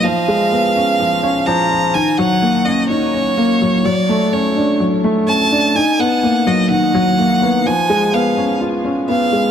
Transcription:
<<
  \new Staff \with { instrumentName = "Violin" } { \time 4/4 \key cis \mixolydian \tempo 4 = 126 eis''2. ais''4 | gis''8 fis''4 dis''8 cis''2 | d''4 cis''4 r4 a''4 | gis''8 fis''4 dis''8 fis''2 |
gis''4 eis''4 r4 eis''4 | }
  \new Staff \with { instrumentName = "Grand piano" } { \time 4/4 \key cis \mixolydian eis8 gis8 b8 cis'8 eis8 cis'8 eis8 eis'8 | dis8 fis8 ais8 cis'8 dis'8 cis'8 ais8 fis8 | fis8 a8 cis'8 d'8 fis8 a8 cis'8 d'8 | dis'8 b8 ais8 fis8 dis8 fis8 ais8 b8 |
eis8 gis8 b8 cis'8 eis'8 cis'8 b8 gis8 | }
>>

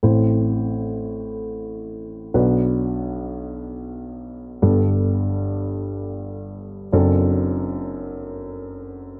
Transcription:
\new Staff \with { instrumentName = "Upright piano" } { \time 6/8 \key a \dorian \tempo 4. = 52 <a,, a, a c' e' c''>2. | <b,, b, fis b d' b'>2. | <g,, g, g b d' a'>2. | <fis,, fis, fis c' d' a'>2. | }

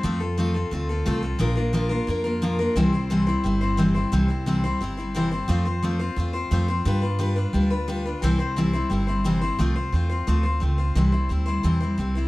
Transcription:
<<
  \new Staff \with { instrumentName = "Steel-string acoustic guitar" } { \time 4/4 \key f \major \tempo 4 = 176 <f a c' f' a'>8 <c' f' a'>8 <f a c' f' a'>8 <c' f' a'>8 <a c' f' a'>8 <c' f' a'>8 <f a c' f' a'>8 <c' f' a'>8 | <bes, f bes d' f' bes'>8 <bes d' f' bes'>8 <bes, f bes d' f' bes'>8 <bes d' f' bes'>8 <bes d' f' bes'>8 <bes d' f' bes'>8 <bes, f bes d' f' bes'>8 <bes d' f' bes'>8 | <c e g c' e' c''>8 <g c' e' c''>8 <c e g c' e' c''>8 <g c' e' c''>8 <g c' e' c''>8 <g c' e' c''>8 <c e g c' e' c''>8 <g c' e' c''>8 | <c e g c' e' c''>8 <g c' e' c''>8 <c e g c' e' c''>8 <g c' e' c''>8 <g c' e' c''>8 <g c' e' c''>8 <c e g c' e' c''>8 <g c' e' c''>8 |
<f a c' f' c''>8 <c' f' c''>8 <f a c' f' c''>8 <c' f' c''>8 <a c' f' c''>8 <c' f' c''>8 <f a c' f' c''>8 <c' f' c''>8 | <g d' f' b'>8 <d' f' b'>8 <g d' f' b'>8 <d' f' b'>8 <g d' f' b'>8 <d' f' b'>8 <g d' f' b'>8 <d' f' b'>8 | <c e g c' e' c''>8 <g c' e' c''>8 <c e g c' e' c''>8 <g c' e' c''>8 <g c' e' c''>8 <g c' e' c''>8 <c e g c' e' c''>8 <g c' e' c''>8 | <f a c' f' c''>8 <c' f' c''>8 <a c' f' c''>8 <c' f' c''>8 <f a c' f' c''>8 <c' f' c''>8 <a c' f' c''>8 <c' f' c''>8 |
<c e g c' e' c''>8 <g c' e' c''>8 <g c' e' c''>8 <g c' e' c''>8 <c e g c' e' c''>8 <g c' e' c''>8 <g c' e' c''>8 <g c' e' c''>8 | }
  \new Staff \with { instrumentName = "Upright bass" } { \clef bass \time 4/4 \key f \major f,2 d,4 c,4 | bes,,2 f,2 | c,2 g,,2 | c,2 g,,2 |
f,2 e,4 f,4 | g,2 d,2 | c,2 g,,2 | c,4 e,4 d,4 des,4 |
c,4 d,4 e,4 c,4 | }
>>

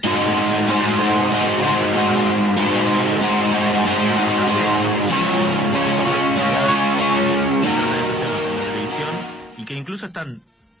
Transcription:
\new Staff \with { instrumentName = "Overdriven electric guitar" } { \time 4/4 \key aes \mixolydian \tempo 4 = 95 <aes ees' ges' c''>4 <aes ees' ges' c''>8 <ees' ges' c''>8 <aes ees' ges' c''>8 <ees' ges' c''>8 <aes ees' ges' c''>4 | <aes ees' ges' c''>4 <aes ees' ges' c''>8 <ees' ges' c''>8 <aes ees' ges' c''>8 <ees' ges' c''>8 <aes ees' ges' c''>4 | <des f aes des' f' des''>4 <aes des' f' des''>8 <aes des' f' des''>8 <aes des' f' des''>8 <aes des' f' des''>8 <aes des' f' des''>4 | <ees bes ees' ges' bes'>4 <bes ees' ges' bes'>8 <ees' ges' bes'>8 <bes ees' ges' bes'>8 <ees' ges' bes'>8 <bes ees' ges' bes'>4 | }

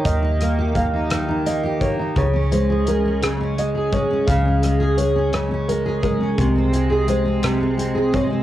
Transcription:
<<
  \new Staff \with { instrumentName = "Felt piano" } { \time 6/8 \key des \lydian \tempo 4. = 57 ees''4 f''4 ees''8 des''8 | des''8 c''8 bes'8 aes'8 ees''8 des''8 | f''4 des''4 bes'8 bes'8~ | bes'4 c''4. des''8 | }
  \new Staff \with { instrumentName = "Steel-string acoustic guitar" } { \time 6/8 \key des \lydian <ees bes ees' g'>16 ees'16 bes16 g'16 bes16 ees'16 ees16 ees'16 bes16 g'16 bes16 ees'16 | des16 des'16 aes16 aes'16 aes16 des'16 des16 des'16 aes16 aes'16 aes16 des'16 | des16 des'16 aes16 aes'16 aes16 des'16 des16 des'16 aes16 aes'16 aes16 des'16 | c16 c'16 aes16 aes'16 aes16 c'16 c16 c'16 aes16 aes'16 aes16 c'16 | }
  \new Staff \with { instrumentName = "Fingered electric bass" } { \clef bass \time 6/8 \key des \lydian ees,2. | des,2. | des,2. | c,2. | }
  \new DrumStaff \with { instrumentName = "Drums" } \drummode { \time 6/8 <hh bd>8 <hh ss>8 <hh bd>8 <hh ss>8 hh8 <hh bd>8 | <hh bd>8 hh8 hh8 <hh ss>8 hh8 <hh bd>8 | <hh bd>8 <hh ss>8 hh8 <hh ss>8 hh8 <hh bd>8 | <hh bd>8 hh8 hh8 <hh ss>8 hh8 <hh bd>8 | }
>>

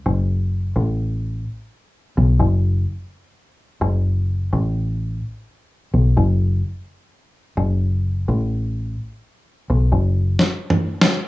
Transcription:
<<
  \new Staff \with { instrumentName = "Fingered electric bass" } { \clef bass \time 4/4 \key fis \minor \tempo 4 = 64 fis,,8. a,,8. r8. b,,16 fis,,8 r4 | fis,,8. a,,8. r8. b,,16 fis,,8 r4 | fis,,8. a,,8. r8. b,,16 fis,,8 r4 | }
  \new DrumStaff \with { instrumentName = "Drums" } \drummode { \time 4/4 r4 r4 r4 r4 | r4 r4 r4 r4 | r4 r4 r4 \tuplet 3/2 { sn8 toml8 sn8 } | }
>>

